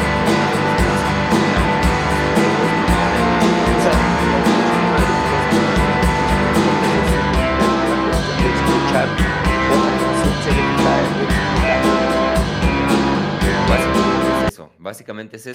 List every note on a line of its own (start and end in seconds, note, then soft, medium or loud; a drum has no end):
0.00 0.21 G1 medium
0.00 0.25 G2 medium
0.00 0.25 D3 medium
0.00 0.26 G3 medium
0.00 0.27 B3 medium
0.00 0.29 D4 loud
0.00 shaker medium
0.15 shaker soft
0.26 0.46 G1 loud
0.26 0.51 G2 loud
0.26 0.52 D3 medium
0.26 0.53 G3 loud
0.26 0.54 B3 loud
0.26 0.55 D4 loud
0.26 snare loud
0.26 open hi-hat medium
0.26 shaker loud
0.40 shaker soft
0.52 0.73 G1 medium
0.52 0.76 G2 medium
0.52 0.77 D3 medium
0.52 0.78 G3 medium
0.52 0.79 B3 medium
0.52 0.80 D4 loud
0.52 shaker medium
0.67 shaker soft
0.77 0.99 G1 loud
0.77 1.02 G2 loud
0.77 1.03 D3 medium
0.77 1.04 G3 loud
0.77 1.04 B3 loud
0.77 1.06 D4 loud
0.77 kick loud
0.77 open hi-hat medium
0.77 shaker loud
0.92 shaker soft
1.04 1.26 G1 loud
1.04 1.29 G2 medium
1.04 1.30 D3 medium
1.04 1.30 G3 loud
1.04 1.31 B3 loud
1.04 1.33 D4 loud
1.04 shaker medium
1.30 1.52 G1 loud
1.30 1.56 G2 loud
1.30 1.57 D3 loud
1.30 1.58 G3 medium
1.30 1.58 B3 loud
1.30 1.60 D4 medium
1.30 snare loud
1.30 open hi-hat medium
1.30 shaker loud
1.45 shaker soft
1.57 1.77 G1 medium
1.57 1.83 G2 medium
1.57 1.84 D3 medium
1.57 1.84 G3 medium
1.57 1.85 B3 loud
1.57 1.86 D4 loud
1.57 kick medium
1.57 shaker medium
1.71 shaker soft
1.83 2.04 G1 loud
1.83 2.08 G2 loud
1.83 2.09 D3 medium
1.83 2.09 G3 medium
1.83 2.10 B3 loud
1.83 2.11 D4 loud
1.83 kick loud
1.83 open hi-hat medium
1.83 shaker loud
2.09 2.30 G1 medium
2.09 2.36 G2 medium
2.09 2.36 D3 medium
2.09 2.37 G3 loud
2.09 2.37 B3 medium
2.09 2.39 D4 loud
2.09 shaker medium
2.23 shaker soft
2.35 2.56 G1 medium
2.35 2.62 G2 medium
2.35 2.62 D3 loud
2.35 2.63 G3 medium
2.35 2.63 B3 loud
2.35 snare loud
2.35 open hi-hat medium
2.35 shaker loud
2.39 2.65 D4 loud
2.50 shaker soft
2.62 2.82 A1 medium
2.62 2.87 G2 loud
2.62 2.87 D3 medium
2.62 2.88 G3 medium
2.62 2.88 B3 medium
2.62 2.90 D4 loud
2.62 shaker medium
2.76 shaker soft
2.87 3.08 A#1 medium
2.87 3.11 A#2 medium
2.87 3.12 D3 medium
2.87 3.13 F3 loud
2.87 3.13 A#3 loud
2.87 3.14 D4 loud
2.87 kick loud
2.87 open hi-hat medium
2.87 shaker loud
3.03 shaker soft
3.12 3.35 A#1 medium
3.12 3.38 A#2 medium
3.12 3.39 D3 loud
3.12 3.40 F3 loud
3.12 3.41 A#3 loud
3.12 3.42 D4 loud
3.12 shaker medium
3.40 3.61 A#1 loud
3.40 3.64 A#2 loud
3.40 3.66 D3 medium
3.40 3.66 F3 loud
3.40 3.66 A#3 loud
3.40 3.68 D4 loud
3.40 snare loud
3.40 open hi-hat medium
3.40 shaker loud
3.55 shaker soft
3.65 3.87 A#1 medium
3.65 3.90 A#2 medium
3.65 3.91 D3 medium
3.65 3.92 F3 medium
3.65 3.93 A#3 loud
3.65 3.94 D4 medium
3.65 kick medium
3.65 shaker medium
3.80 shaker soft
3.91 4.13 A#1 loud
3.91 4.17 A#2 medium
3.91 4.18 D3 medium
3.91 4.19 F3 loud
3.91 4.19 A#3 loud
3.91 4.20 D4 loud
3.91 kick loud
3.91 open hi-hat medium
3.91 shaker medium
4.18 4.40 A#1 medium
4.18 4.45 A#2 medium
4.18 4.46 D3 medium
4.18 4.46 F3 medium
4.18 4.47 A#3 loud
4.18 4.49 D4 loud
4.18 shaker medium
4.31 shaker soft
4.44 4.66 A#1 medium
4.44 4.70 A#2 medium
4.44 4.71 D3 medium
4.44 4.72 F3 loud
4.44 4.72 A#3 loud
4.44 snare loud
4.44 open hi-hat medium
4.44 shaker medium
4.49 4.74 D4 loud
4.59 shaker soft
4.71 4.92 A#1 medium
4.71 4.96 A#2 loud
4.71 4.96 D3 medium
4.71 4.97 F3 medium
4.71 4.97 A#3 medium
4.71 4.99 D4 medium
4.71 shaker medium
4.85 shaker soft
4.97 5.18 G1 medium
4.97 5.23 G2 medium
4.97 5.23 D3 loud
4.97 5.24 G3 loud
4.97 5.25 B3 loud
4.97 5.25 D4 loud
4.97 kick loud
4.97 open hi-hat medium
4.97 shaker loud
5.13 shaker soft
5.24 5.44 G1 medium
5.24 5.47 G2 medium
5.24 5.48 D3 medium
5.24 5.49 G3 loud
5.24 5.50 B3 medium
5.24 5.50 D4 loud
5.24 shaker medium
5.38 shaker soft
5.48 5.71 G1 medium
5.48 5.73 G2 medium
5.48 5.75 D3 loud
5.48 5.75 G3 loud
5.48 5.75 B3 medium
5.48 5.77 D4 loud
5.48 snare loud
5.48 open hi-hat medium
5.48 shaker medium
5.65 shaker soft
5.75 5.97 G1 medium
5.75 5.99 G2 medium
5.75 6.00 D3 medium
5.75 6.01 G3 medium
5.75 6.01 B3 loud
5.75 6.02 D4 loud
5.75 kick medium
5.75 shaker medium
5.90 shaker soft
6.00 6.23 G1 medium
6.00 6.27 G2 medium
6.00 6.28 D3 loud
6.00 6.29 G3 loud
6.00 6.29 B3 medium
6.00 6.30 D4 loud
6.00 kick loud
6.00 open hi-hat medium
6.00 shaker loud
6.16 shaker soft
6.29 6.49 G1 medium
6.29 6.52 G2 medium
6.29 6.53 D3 medium
6.29 6.54 G3 loud
6.29 6.54 B3 medium
6.29 6.55 D4 medium
6.29 kick medium
6.29 shaker medium
6.42 shaker soft
6.54 6.76 G1 medium
6.54 6.79 G2 loud
6.54 6.79 D3 medium
6.54 6.80 G3 loud
6.54 6.81 B3 medium
6.54 6.81 D4 loud
6.54 snare loud
6.54 open hi-hat medium
6.54 shaker loud
6.69 shaker soft
6.80 7.02 G1 medium
6.80 7.05 G2 medium
6.80 7.06 D3 medium
6.80 7.06 G3 medium
6.80 7.06 B3 medium
6.80 7.07 D4 medium
6.80 snare medium
6.80 shaker medium
6.95 floor tom medium
6.95 shaker soft
7.07 7.32 G1 medium
7.07 7.33 G2 medium
7.07 kick loud
7.07 crash medium
7.07 shaker loud
7.33 8.09 C2 medium
7.33 8.12 C3 loud
7.33 kick loud
7.33 crash medium
7.33 shaker medium
7.60 snare loud
7.60 crash medium
7.60 shaker medium
7.86 crash medium
7.86 shaker medium
8.13 8.37 G1 medium
8.13 8.34 G2 medium
8.13 kick medium
8.13 crash medium
8.13 shaker loud
8.39 8.88 C#2 medium
8.39 8.91 C#3 loud
8.39 kick loud
8.39 crash medium
8.39 shaker medium
8.55 snare soft
8.66 snare loud
8.66 crash medium
8.66 shaker loud
8.91 9.17 G1 medium
8.91 9.13 G2 medium
8.91 crash soft
8.91 shaker medium
9.18 9.43 G1 medium
9.18 9.44 G2 loud
9.18 kick loud
9.18 crash medium
9.18 shaker loud
9.43 10.20 C2 medium
9.43 10.22 C3 loud
9.43 kick loud
9.43 crash medium
9.43 shaker medium
9.61 snare soft
9.71 snare loud
9.71 crash medium
9.71 shaker loud
9.98 crash medium
9.98 shaker medium
10.22 10.49 G1 medium
10.22 10.44 G2 medium
10.22 kick medium
10.22 crash medium
10.22 shaker loud
10.50 11.00 C#2 medium
10.50 11.02 C#3 loud
10.50 kick loud
10.50 crash medium
10.50 shaker medium
10.77 snare loud
10.77 crash medium
10.77 shaker loud
11.01 11.27 G1 medium
11.01 11.24 G2 medium
11.01 crash medium
11.01 shaker medium
11.29 11.55 G1 loud
11.29 11.55 G2 loud
11.29 kick loud
11.29 crash medium
11.29 shaker loud
11.56 12.32 C2 medium
11.56 12.35 C3 loud
11.56 kick loud
11.56 crash medium
11.56 shaker medium
11.71 snare soft
11.83 snare loud
11.83 crash medium
11.83 shaker loud
12.10 crash medium
12.10 shaker medium
12.35 12.60 G1 medium
12.35 12.57 G2 medium
12.35 kick loud
12.35 crash medium
12.35 shaker loud
12.62 13.12 C#2 medium
12.62 13.15 C#3 loud
12.62 kick loud
12.62 crash medium
12.62 shaker medium
12.88 snare loud
12.88 crash medium
12.88 shaker loud
13.14 13.40 G1 medium
13.14 13.36 G2 medium
13.14 crash medium
13.41 13.66 G1 medium
13.41 13.68 G2 loud
13.41 kick loud
13.41 crash medium
13.41 shaker loud
13.67 14.44 C2 loud
13.67 14.47 C3 loud
13.67 kick loud
13.67 crash medium
13.67 shaker medium
13.94 snare loud
13.94 crash medium
13.94 shaker loud
14.21 crash medium
14.21 shaker medium